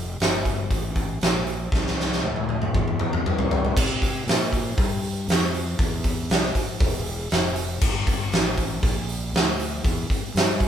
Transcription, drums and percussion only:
0.20 snare, open hi-hat
0.45 kick, open hi-hat
0.71 kick, open hi-hat
0.95 kick, open hi-hat
1.21 snare, open hi-hat
1.47 open hi-hat
1.72 kick, snare
1.87 snare
2.00 snare
2.12 snare
2.23 high tom
2.36 high tom
2.49 high tom
2.62 mid tom
2.74 kick, mid tom
2.88 mid tom
3.00 mid tom
3.13 mid tom
3.26 mid tom
3.39 floor tom
3.51 floor tom
3.65 floor tom
3.77 kick, crash
4.02 kick, open hi-hat
4.28 snare, open hi-hat
4.53 kick, open hi-hat
4.78 kick, open hi-hat
5.03 open hi-hat
5.28 snare, open hi-hat
5.54 open hi-hat
5.79 kick, open hi-hat
6.04 kick, open hi-hat
6.30 snare, open hi-hat
6.55 kick, open hi-hat
6.80 kick, open hi-hat
7.06 open hi-hat
7.30 snare, open hi-hat
7.56 open hi-hat
7.81 kick, crash
8.07 kick, open hi-hat
8.32 snare, open hi-hat
8.58 kick, open hi-hat
8.83 kick, open hi-hat
9.09 open hi-hat
9.34 snare, open hi-hat
9.60 open hi-hat
9.85 kick, open hi-hat
10.10 kick, open hi-hat
10.36 snare, open hi-hat
10.60 kick, open hi-hat

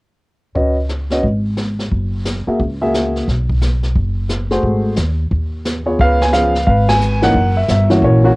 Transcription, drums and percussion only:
0.55 brush sweep, kick
0.89 snare, hi-hat pedal
1.10 snare
1.23 brush sweep, kick
1.57 snare, hi-hat pedal
1.79 snare
1.91 brush sweep, kick
2.25 snare, hi-hat pedal
2.59 brush sweep, kick
2.94 snare, hi-hat pedal
3.16 snare
3.28 brush sweep, kick, snare
3.49 kick
3.61 snare, hi-hat pedal
3.83 snare
3.95 brush sweep, kick
4.29 snare, hi-hat pedal
4.51 snare
4.63 brush sweep, kick
4.96 snare, hi-hat pedal
5.31 brush sweep, kick
5.65 snare, hi-hat pedal
5.99 brush sweep, kick
6.21 snare
6.33 snare, hi-hat pedal
6.55 snare
6.67 brush sweep, kick
6.89 snare, ride
7.01 hi-hat pedal
7.22 snare
7.34 brush sweep, kick
7.68 snare, hi-hat pedal
7.90 snare
8.02 brush sweep, kick

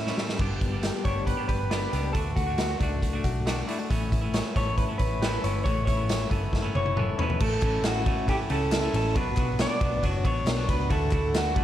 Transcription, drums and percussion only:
0.07 snare
0.18 snare
0.29 snare
0.39 kick, crash
0.61 kick, closed hi-hat
0.83 snare, closed hi-hat
1.05 kick, closed hi-hat
1.27 kick, closed hi-hat
1.49 kick, closed hi-hat
1.71 snare, closed hi-hat
1.93 closed hi-hat
2.15 kick, closed hi-hat
2.37 kick, closed hi-hat
2.58 snare, closed hi-hat
2.80 kick, closed hi-hat
3.02 kick, closed hi-hat
3.24 kick, closed hi-hat
3.47 snare, closed hi-hat
3.69 closed hi-hat
3.91 kick, closed hi-hat
4.12 kick, closed hi-hat
4.34 snare, closed hi-hat
4.56 kick, closed hi-hat
4.78 kick, closed hi-hat
4.99 kick, closed hi-hat
5.22 snare, closed hi-hat
5.44 closed hi-hat
5.66 kick, closed hi-hat
5.87 kick, closed hi-hat
6.09 snare, closed hi-hat
6.31 kick, closed hi-hat
6.53 kick, snare
6.75 high tom
6.86 high tom
6.97 mid tom
7.19 floor tom
7.30 floor tom
7.40 kick, crash
7.62 kick, clap, ride
7.84 snare, clap, ride
8.06 kick, ride
8.28 kick, ride
8.50 ride
8.72 snare, clap, ride
8.94 ride
9.16 kick, ride
9.37 kick, clap, ride
9.59 snare, clap, ride
9.81 kick, ride
10.03 kick, ride
10.25 kick, ride
10.47 snare, clap, ride
10.69 kick, ride
10.90 kick, ride
11.11 kick, clap, ride
11.34 snare, clap, ride
11.56 kick, ride

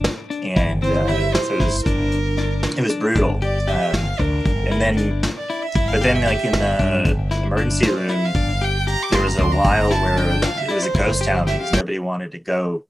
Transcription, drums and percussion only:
0.04 snare, closed hi-hat
0.31 closed hi-hat
0.56 kick, closed hi-hat
0.83 closed hi-hat
1.09 closed hi-hat
1.35 snare, closed hi-hat
1.60 kick, snare, closed hi-hat
1.86 kick, closed hi-hat
2.12 closed hi-hat
2.37 snare, closed hi-hat
2.63 snare, closed hi-hat
2.89 closed hi-hat
3.16 kick, closed hi-hat
3.42 closed hi-hat
3.68 closed hi-hat
3.94 snare, closed hi-hat
4.19 kick, closed hi-hat
4.45 kick, closed hi-hat
4.71 closed hi-hat
4.97 closed hi-hat
5.23 snare, closed hi-hat
5.50 closed hi-hat
5.75 kick, closed hi-hat
6.01 closed hi-hat
6.27 closed hi-hat
6.53 snare, closed hi-hat
6.79 kick, closed hi-hat
7.05 kick, closed hi-hat
7.31 snare, closed hi-hat
7.57 closed hi-hat
7.83 snare, closed hi-hat
8.08 closed hi-hat
8.34 kick, closed hi-hat
8.61 closed hi-hat
8.87 closed hi-hat
9.12 snare, closed hi-hat
9.38 kick, closed hi-hat
9.64 kick, closed hi-hat
9.91 snare, closed hi-hat
10.17 closed hi-hat
10.42 snare, closed hi-hat
10.69 closed hi-hat
10.94 kick, closed hi-hat
11.21 closed hi-hat
11.47 snare, closed hi-hat
11.73 snare, closed hi-hat

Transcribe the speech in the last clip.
And uh, so it was it was brutal. Um, and then but then like in the emergency room, there was a while where it was a ghost town because nobody wanted to go